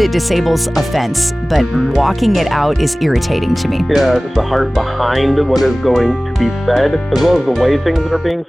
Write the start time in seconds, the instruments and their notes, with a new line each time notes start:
Already playing: fingered electric bass A#1, grand piano A#3
0.35 grand piano F4, ride
0.55 fingered electric bass A#1
0.75 grand piano D5, snare, ride
0.95 ride
1.15 fingered electric bass A#1, grand piano F4, ride
1.55 grand piano A#3, kick, ride
1.95 fingered electric bass A#1, grand piano F4, kick, ride
2.15 ride
2.35 grand piano D5, snare, ride
2.75 grand piano F4, kick, ride
3.15 fingered electric bass F1, grand piano F3, kick, ride
3.56 grand piano C4, ride
3.75 fingered electric bass F1
3.95 grand piano F4, snare, ride
4.16 ride
4.35 fingered electric bass G1, grand piano G4, kick, ride
4.75 grand piano C5, kick, ride
5.15 fingered electric bass F1, grand piano G4, ride
5.55 grand piano C4, snare, ride
5.95 fingered electric bass F1, grand piano G4, ride
6.35 fingered electric bass G1, grand piano G3, kick, ride
6.76 grand piano D4, ride
6.96 fingered electric bass G1
7.15 grand piano A#4, snare, ride
7.36 ride
7.55 fingered electric bass F1, grand piano D5, ride
7.96 grand piano A#4, kick, ride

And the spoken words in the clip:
it disables offense, but mm-hmm. walking it out is irritating to me. Yeah, it's the heart behind what is going to be said, as well as the way things that are being